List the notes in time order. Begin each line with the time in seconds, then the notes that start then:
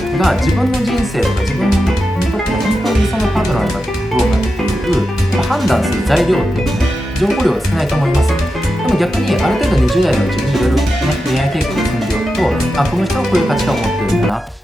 0.00 D2 F4
0.13 D3 F3 C4 E4
0.24 E2 D4, kick, hi-hat pedal, ride
0.38 C4, kick, ride
0.48 G2 B3, kick, ride
0.73 B2, kick, hi-hat pedal, ride
0.87 B3 E4 G4, ride
0.98 C3, kick, ride
1.22 G2 C5, kick, snare, hi-hat pedal, ride
1.37 A#4, kick, ride
1.47 B2 B4, kick, ride
1.61 B3 D4 E4 G4
1.72 E2, kick, hi-hat pedal, ride
1.77 G4
1.86 F#3 A3 E4 G#4 B4, kick, ride
1.96 F#2, ride
2.01 A4
2.16 C#4
2.21 C#2, kick, hi-hat pedal, ride
2.26 E4
2.39 G#4
2.46 B1 A3 C4 D#4, kick, ride
2.51 A4
2.55 A1
2.60 F#1, snare, ride
2.65 C5
2.70 A1 B4, hi-hat pedal
2.85 G4, snare
2.95 E1, kick, crash
3.20 F#1, kick, hi-hat pedal, ride
3.24 G4
3.35 E3 G3 D4 F#4
3.45 B1, kick, ride
3.61 B4
3.69 G1, kick, hi-hat pedal, ride
3.84 G4, ride
3.94 A1, kick, ride
4.11 A4
4.19 B1 A3 C4 G4 B4, kick, hi-hat pedal, ride
4.33 kick, ride
4.43 D2 F#4, kick, ride
4.59 D3 C4 F#4 B4
4.68 A2, kick, hi-hat pedal, ride
4.82 B4, muted upright bass stroke
4.93 G2, kick, ride
5.09 G4
5.18 F#2, kick, hi-hat pedal, ride
5.32 G3 B3 D4 F#4 B4, ride
5.42 G2, kick, ride
5.51 snare
5.59 snare
5.67 E2 G4, kick, hi-hat pedal, ride
5.83 G3 B3 D4 F#4
5.92 D2, kick, ride
6.06 B4, kick
6.16 B1, hi-hat pedal, ride
6.32 G3 B3 F4 G4 A4
6.41 G1
6.56 B4, floor tom
6.66 A1, snare, hi-hat pedal
6.80 C4 E4 B4 D5, kick, crash
6.90 C2
7.15 D2, kick, hi-hat pedal, ride
7.30 C4 E4 B4 D5, ride
7.39 E2, kick, ride
7.64 G2, kick, hi-hat pedal, ride
7.73 E2
7.79 C2, ride
7.89 B2 D5, kick, ride
8.05 F4, muted upright bass stroke
8.14 D2 A4, kick, hi-hat pedal, ride
8.28 E3 D4 G#4 C5 C#5, ride
8.39 E2 D5, kick, ride
8.54 E3 D4 G#4 C5, muted upright bass stroke
8.63 G#2 B4, kick, hi-hat pedal, ride
8.79 A4
8.88 A2 G4, kick, ride
9.05 B3
9.13 G2 E4, kick, hi-hat pedal, ride
9.27 G4, ride
9.38 E2 A3 C4 G4 A4 B4, kick, ride
9.52 B4, muted upright bass stroke
9.63 B1 C5, kick, hi-hat pedal, ride
9.77 D5, kick, ride
9.88 A1 C#5, kick, ride
10.03 E4, ride
10.13 G1 G3 C#4 E4 G4, kick, hi-hat pedal, ride
10.29 B4
10.37 B1 C#5, kick, ride
10.46 snare
10.53 G3 C#4 E4, snare
10.62 C#2, hi-hat pedal
10.76 E5, snare
10.86 D2, kick, crash
10.91 F5
11.01 D3 F3 C4 E4, snare
11.11 E2, kick, hi-hat pedal, ride
11.26 muted upright bass stroke, snare, ride
11.36 F2 F5, kick, ride
11.50 E5, muted upright bass stroke
11.61 C3 D5, kick, hi-hat pedal, ride
11.69 snare
11.76 A3 D4 F4 C5, snare
11.85 B2 D5, kick, ride
12.00 E5, snare
12.10 A2 A3 D4, kick, hi-hat pedal, ride
12.25 D#5, muted upright bass stroke
12.35 E2 E5, kick, ride
12.43 D2
12.50 B1 E3 B3 D4 G#4
12.60 B2 B4, kick, hi-hat pedal, ride
12.73 D5, muted upright bass stroke, ride
12.85 A2 C5, kick, ride
12.99 E4
13.10 G2 G4, kick, hi-hat pedal, ride
13.24 B4, ride
13.34 C2 A3 C4 G4 B4 C5, kick, ride
13.52 A4
13.59 B1 B4, kick, hi-hat pedal, ride
13.68 snare
13.73 A#4, muted upright bass stroke, snare
13.83 G1 A4, kick, ride
13.99 D4
14.08 A1 F4, hi-hat pedal, mid tom
14.23 F3 B3 E4 B4, mid tom